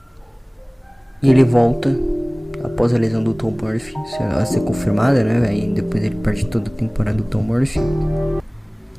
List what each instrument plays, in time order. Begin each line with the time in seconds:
1.26 fm electric piano D#3 D#4 F4 G4
1.31 fm electric piano D5
3.95 fm electric piano G5 A#5
4.12 fm electric piano D#5 G5
4.35 fm electric piano C5 D#5
4.50 fm electric piano F3 C4 D#4 G4 A4
4.54 fm electric piano D5
7.76 808-style bass D#1, fm electric piano D#3 D#4 F4 G4 D5, analog synth pad D#3 F4 G4 D5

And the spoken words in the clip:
E ele volta após a lesão do Tom Murphy a ser confirmada, né? Aí depois ele perde toda a temporada do Tom Murphy.